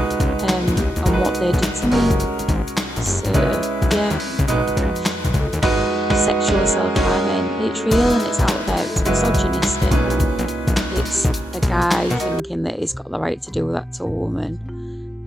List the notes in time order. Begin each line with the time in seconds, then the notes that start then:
Already playing: G#3 D#4 F#4 B4
0.10 C#2, closed hi-hat, shaker
0.20 C#2, kick, closed hi-hat, shaker
0.39 closed hi-hat, shaker
0.49 snare, clap, closed hi-hat, shaker
0.68 B1, kick, closed hi-hat, shaker
0.77 C#2, kick, closed hi-hat, shaker
0.96 D#2, closed hi-hat, shaker
1.06 G#1 G#3 D#4 F#4 A#4, kick, closed hi-hat, shaker
1.13 B4
1.25 closed hi-hat, shaker
1.34 closed hi-hat, shaker
1.53 B1, kick, closed hi-hat, shaker
1.63 G#1, snare, clap, closed hi-hat, shaker
1.82 G#1, closed hi-hat, shaker
1.91 F#1 G#3 C#4 F#4 A#4, open hi-hat
2.10 kick, closed hi-hat, shaker
2.20 closed hi-hat, shaker
2.39 G#1, closed hi-hat, shaker
2.48 G#1, kick, closed hi-hat, shaker
2.67 closed hi-hat, shaker
2.77 snare, clap, closed hi-hat, shaker
2.96 A#1, closed hi-hat, shaker
3.06 F#1, closed hi-hat, shaker
3.25 G#1, closed hi-hat, shaker
3.33 C#2 G#3 C#4 E4 B4, kick, closed hi-hat, shaker
3.53 closed hi-hat, shaker
3.63 closed hi-hat, shaker
3.82 B1, kick, closed hi-hat, shaker
3.91 D#2, snare, clap, closed hi-hat, shaker
4.10 D#2, closed hi-hat, shaker
4.20 open hi-hat
4.39 C#2, kick, closed hi-hat, shaker
4.47 B1 G#3 D#4 F#4 B4, closed hi-hat, shaker
4.68 C#2, closed hi-hat, shaker
4.77 C#2, kick, closed hi-hat, shaker
4.96 closed hi-hat, shaker
5.05 snare, clap, closed hi-hat, shaker
5.24 B1, kick, closed hi-hat, shaker
5.34 C#2, kick, closed hi-hat, shaker
5.53 D#2, closed hi-hat, shaker
5.62 G#1 G#3 D#4 F#4 B4, kick, snare, crash
6.10 G#1 G#3 D#4 F#4 B4, kick, snare
6.47 F#1 G#3 C#4 F#4 G#4, kick, snare
6.56 A#4
6.95 F#1 G#3 C#4 F#4 G#4, kick, snare, crash
7.04 A#4
7.90 E1 G#3 D#4 E4 B4, kick, closed hi-hat, crash, shaker
8.10 closed hi-hat, shaker
8.20 closed hi-hat, shaker
8.39 B1, kick, closed hi-hat, shaker
8.48 snare, clap, closed hi-hat, shaker
8.67 G#1, closed hi-hat, shaker
8.77 open hi-hat, shaker
8.96 E1, kick, closed hi-hat, shaker
9.05 F#1 G#3 E4 F#4 B4, closed hi-hat, shaker
9.25 closed hi-hat, shaker
9.34 kick, closed hi-hat, shaker
9.53 closed hi-hat, shaker
9.63 G#1, snare, clap, closed hi-hat, shaker
9.82 G#1, kick, closed hi-hat, shaker
9.90 B1 A#2 C#4 D#4 B4, kick, closed hi-hat, shaker
10.10 closed hi-hat, shaker
10.20 kick, closed hi-hat, shaker
10.39 B1, closed hi-hat, shaker
10.48 closed hi-hat, shaker
10.67 A#1, kick, closed hi-hat, shaker
10.77 snare, clap, closed hi-hat, shaker
10.96 B1, closed hi-hat, shaker
11.05 open hi-hat, shaker
11.24 B1, kick, closed hi-hat, shaker
11.34 closed hi-hat, shaker
11.53 closed hi-hat, shaker
11.62 B1, kick, closed hi-hat, shaker
11.82 closed hi-hat, shaker
11.91 snare, clap, closed hi-hat, shaker
12.10 B2 A#4 F#5, closed hi-hat, shaker
12.20 F#4 D#5, closed hi-hat, shaker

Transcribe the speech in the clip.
um and what they did to me so yeah sexual self harming. It's real and it's out there. It's misogynistic. It's a guy thinking that he's got the right to do that to a woman.